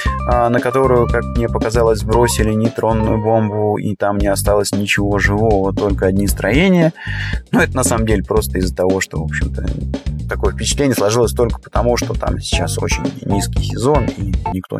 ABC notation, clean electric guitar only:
X:1
M:4/4
L:1/16
Q:1/4=116
K:Gdor
V:1 name="Clean electric guitar"
c d e3 d c d6 z3 | (3B2 c2 d2 (3e2 d2 B2- B4- B z3 | z16 | z16 |
z16 | z16 | [B,FA]2 z [B,FA] z2 [B,FA] z4 [B,FA] z3 [B,FA] |]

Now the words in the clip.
а, на которую, как мне показалось, бросили нейтронную бомбу, и там не осталось ничего живого, только одни строения. Но это на самом деле просто из-за того, что, в общем-то, такое впечатление сложилось только потому, что там сейчас очень низкий сезон, и никто